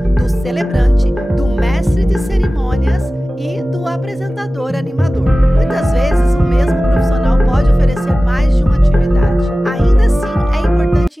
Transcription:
Already playing: tine electric piano F3 F4 A#4 D5
0.04 sub bass G1, kalimba G4, shaker
0.17 kick, cross-stick, shaker
0.33 kalimba A4
0.44 tine electric piano F3 F4 A#4 D5, kalimba A#4, shaker
0.61 cross-stick, shaker
0.72 sub bass G1, tine electric piano G3 D4 F4 A#4, kalimba D5, kick, shaker
1.02 kalimba C5, shaker
1.17 kalimba D5, cross-stick, shaker
1.29 tine electric piano G3 D4 F4 A#4, kick, shaker
1.58 sub bass A1, kalimba C5, cross-stick, shaker
1.73 shaker
1.87 sub bass A#1, kick, shaker
2.03 kalimba A#4
2.15 cross-stick, shaker
2.30 sub bass G1, kalimba A4, shaker
2.43 kick, cross-stick, shaker
2.60 kalimba A#4
2.71 sub bass C2, tine electric piano C3 C4 D#4 A#4, kalimba C5, shaker
2.79 tine electric piano E4
2.87 cross-stick, shaker
3.01 kalimba D5
3.29 kalimba C5
3.45 kalimba D5
3.55 tine electric piano C3 C4 E4 A#4
3.86 kalimba C5
4.30 kalimba A#4
4.58 kalimba A4
4.70 high tom
4.86 kalimba A#4
4.97 tine electric piano C3 C4 E4 A#4, kalimba C5, mid tom
5.14 floor tom
5.25 sub bass F1, tine electric piano F3 C4 E4 A4, tenor saxophone C4, kick, crash, high agogo, shaker
5.43 tenor saxophone C4, kalimba C5
5.55 tenor saxophone E4, kalimba D5, shaker
5.70 cross-stick, high agogo, shaker
5.83 kalimba E5, kick, low woodblock, shaker
5.99 high agogo
6.11 sub bass G1, tenor saxophone F4, kalimba C5, cross-stick, shaker
6.26 shaker
6.40 sub bass A1, kick, high agogo, shaker
6.56 kalimba D5
6.67 tine electric piano F3 C4 E4 A4, tenor saxophone E4, kalimba C5, cross-stick, shaker
6.83 sub bass G1, high agogo, shaker
6.95 tine electric piano F3 C4 E4 A4, kalimba A4, kick, cross-stick, low woodblock, shaker
7.12 high agogo
7.24 sub bass E1, tenor saxophone C4, kalimba C5, shaker
7.40 tenor saxophone A#3, kalimba A4, cross-stick, shaker
7.52 sub bass F1, tine electric piano F3 F4 A#4 D5, kick, high agogo, shaker
7.69 kalimba C5
7.82 kalimba D5, shaker
7.96 cross-stick, high agogo, shaker
8.09 kalimba F5, kick, low woodblock, shaker
8.26 high agogo
8.38 sub bass G1, kalimba C5, shaker
8.53 shaker
8.66 sub bass F1, kick, high agogo, shaker
8.82 kalimba D5
8.93 tine electric piano F3 F4 A#4 D5, kalimba C5, cross-stick, shaker
9.10 sub bass G1, high agogo, shaker
9.21 tine electric piano F3 F4 A#4 D5, kalimba A#4, kick, cross-stick, low woodblock, shaker
9.39 high agogo
9.51 kalimba C5, tine electric piano F5, shaker
9.66 kalimba A#4, cross-stick, shaker
9.78 sub bass G1, tine electric piano G3 D4 F4 A#4, tenor saxophone A#3, kick, high agogo, shaker
9.96 tenor saxophone A#3, kalimba C5
10.08 tenor saxophone D4, kalimba D5, shaker
10.23 cross-stick, high agogo, shaker
10.36 kalimba F5, kick, low woodblock, shaker
10.52 high agogo
10.64 sub bass A1, tenor saxophone F4, kalimba C5, cross-stick, shaker
10.79 shaker
10.92 sub bass A#1, kick, high agogo, shaker

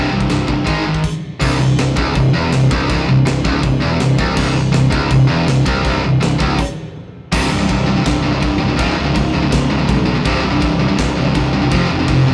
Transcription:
Already playing: distorted electric guitar C2 G2 C3 G3 E4
0.11 picked electric bass C1, distorted electric guitar C2 G2
0.20 kick
0.29 picked electric bass C1, distorted electric guitar C2 G2, snare, ride bell
0.48 picked electric bass G1, distorted electric guitar C2 G2, kick
0.65 picked electric bass G#1, distorted electric guitar G#2 D#3 G#3, kick, ride bell
0.85 distorted electric guitar G#2 D#3
0.94 kick
1.04 kick, crash
1.40 picked electric bass C1, distorted electric guitar C2, kick, crash, china
1.60 picked electric bass C1, distorted electric guitar C2
1.78 picked electric bass C1, distorted electric guitar C2, snare, china
1.97 picked electric bass C#1, distorted electric guitar C#2, kick
2.15 picked electric bass C1, distorted electric guitar C2, kick, china
2.35 picked electric bass E1, distorted electric guitar E2
2.52 picked electric bass C1, distorted electric guitar C2, snare, china
2.71 picked electric bass C1, distorted electric guitar C2, kick
2.90 picked electric bass C1, distorted electric guitar C2, kick, china
3.08 picked electric bass C1, distorted electric guitar C2
3.27 picked electric bass C1, distorted electric guitar C2, snare, china
3.45 picked electric bass C#1, distorted electric guitar C#2, kick
3.63 picked electric bass C1, distorted electric guitar C2, kick, china
3.82 picked electric bass E1, distorted electric guitar E2
4.00 picked electric bass C1, distorted electric guitar C2, snare, china
4.18 picked electric bass C1, distorted electric guitar C2, kick
4.37 picked electric bass C1, distorted electric guitar C2, kick, china, crash
4.55 picked electric bass C1, distorted electric guitar C2
4.72 picked electric bass C1, distorted electric guitar C2, snare, china
4.91 picked electric bass C#1, distorted electric guitar C#2, kick
5.11 picked electric bass C1, distorted electric guitar C2, kick, china
5.30 picked electric bass E1, distorted electric guitar E2
5.48 picked electric bass C1, distorted electric guitar C2, snare, china
5.66 picked electric bass C1, distorted electric guitar C2, kick
5.85 picked electric bass C1, distorted electric guitar C2, kick, china
6.04 picked electric bass C1, distorted electric guitar C2
6.22 picked electric bass C1, distorted electric guitar C2, snare, china
6.40 picked electric bass C#1, distorted electric guitar C#2, kick
6.59 kick, crash
7.33 picked electric bass C1, distorted electric guitar C2 G2 C3 G3 E4, kick, crash
7.51 picked electric bass C1, distorted electric guitar C2 G2
7.61 distorted electric guitar C2 G2
7.69 picked electric bass C1, distorted electric guitar C2 G2, kick, crash
7.88 distorted electric guitar C2 G2
7.97 distorted electric guitar C2 G2
8.06 picked electric bass C1, distorted electric guitar C2 G2, kick, snare, crash
8.24 picked electric bass C1, distorted electric guitar C2 G2
8.33 distorted electric guitar C2 G2
8.42 picked electric bass C1, distorted electric guitar C2 G2, kick, crash
8.60 picked electric bass C1, distorted electric guitar C2 G2
8.70 distorted electric guitar C2 G2
8.78 picked electric bass C#1, distorted electric guitar C#2 G#2 C#3 F3 F4, kick, crash
8.97 picked electric bass C#1, distorted electric guitar C#2 G#2
9.06 distorted electric guitar C#2 G#2
9.14 picked electric bass C#1, distorted electric guitar C#2 G#2, kick, crash
9.33 picked electric bass C#1, distorted electric guitar C#2 G#2
9.42 distorted electric guitar C#2 G#2
9.52 picked electric bass C#1, distorted electric guitar C#2 G#2, kick, snare, crash
9.70 picked electric bass C#1, distorted electric guitar C#2 G#2
9.79 distorted electric guitar C#2 G#2
9.88 picked electric bass B1, distorted electric guitar C#2 G#2, kick, crash
10.05 distorted electric guitar C#2 G#2
10.15 distorted electric guitar C#2 G#2
10.25 picked electric bass C1, distorted electric guitar C2 G2 C3 G3 E4, kick, crash
10.43 picked electric bass C1, distorted electric guitar C2 G2
10.52 distorted electric guitar C2 G2
10.61 picked electric bass C1, distorted electric guitar C2 G2, kick, crash
10.79 distorted electric guitar C2 G2
10.88 distorted electric guitar C2 G2
10.97 picked electric bass C1, distorted electric guitar C2 G2, kick, snare, crash
11.15 picked electric bass C1, distorted electric guitar C2 G2
11.25 distorted electric guitar C2 G2
11.35 picked electric bass C1, distorted electric guitar C2 G2, kick, crash
11.53 picked electric bass C1, distorted electric guitar C2 G2
11.62 distorted electric guitar C2 G2
11.70 picked electric bass F1, distorted electric guitar F2 C3 F3 G#3 C4 F4, kick, crash
11.90 picked electric bass F1, distorted electric guitar F2 C3
11.99 distorted electric guitar F2 C3
12.08 picked electric bass F1, distorted electric guitar F2 C3, kick, crash
12.28 picked electric bass F1, distorted electric guitar F2 C3

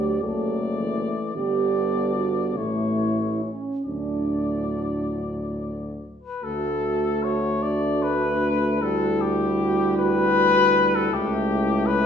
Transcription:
Already playing: tuba D2, trombone F#3, euphonium A3, french horn section G4, cornet D5
0.21 tuba F#1, trombone F#3, euphonium A3, french horn section A4, cornet D5
0.79 trombone E3
1.34 tuba G1, trombone D3, euphonium B3, french horn section G4, cornet D5
2.15 french horn section F#4
2.57 tuba A1, trombone A2, euphonium A3, french horn section E4, cornet C#5
3.42 french horn section C#4
3.85 tuba D2, trombone A2, euphonium F#3, french horn section D4, cornet D5
6.23 cornet B4
6.43 tuba D2, trombone A3, french horn section F#4, euphonium F#4, cornet A4
7.23 cornet C#5
7.63 french horn section D4, cornet D5
8.03 cornet B4
8.81 trombone G3, euphonium E4, french horn section F#4, cornet A4
9.21 cornet G4
9.97 cornet B4
10.95 cornet A4
11.12 tuba C#2, trombone A3, french horn section E4, cornet G4
11.86 cornet B4

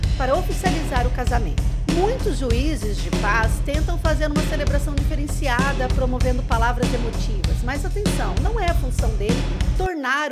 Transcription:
0.03 fm bass E1, kick, crash
0.34 fm bass E1, closed hi-hat
0.50 snare, closed hi-hat
0.66 fm bass E1, snare, closed hi-hat
0.96 fm bass E1, kick, closed hi-hat
1.27 fm bass E1, kick, closed hi-hat
1.58 fm bass E1, kick, closed hi-hat
1.89 fm bass E1, snare, closed hi-hat
2.19 fm bass E1, closed hi-hat
2.50 fm bass E1, kick, closed hi-hat
2.81 fm bass E1, closed hi-hat
2.97 snare, closed hi-hat
3.13 fm bass E1, snare, closed hi-hat
3.43 fm bass E1, kick, closed hi-hat
3.74 fm bass E1, kick, closed hi-hat
4.05 fm bass E1, kick, closed hi-hat
4.36 fm bass E1, snare, closed hi-hat
4.67 fm bass E1, kick, closed hi-hat
4.98 fm bass E1, kick, closed hi-hat
5.28 fm bass E1, closed hi-hat
5.44 closed hi-hat
5.59 fm bass E1, snare, closed hi-hat
5.90 fm bass E1, kick, closed hi-hat
6.20 fm bass E1, kick, closed hi-hat
6.52 fm bass E1, kick, closed hi-hat
6.83 fm bass E1, snare, closed hi-hat
7.13 fm bass E1, closed hi-hat
7.44 fm bass E1, kick, closed hi-hat
7.75 fm bass E1, closed hi-hat
7.91 closed hi-hat
8.06 fm bass E1, snare, closed hi-hat
8.37 fm bass E1, kick, closed hi-hat
8.68 fm bass E1, kick, closed hi-hat
8.99 fm bass E1, kick, closed hi-hat
9.29 fm bass E1, snare, closed hi-hat
9.61 fm bass E1, kick, closed hi-hat
9.76 closed hi-hat

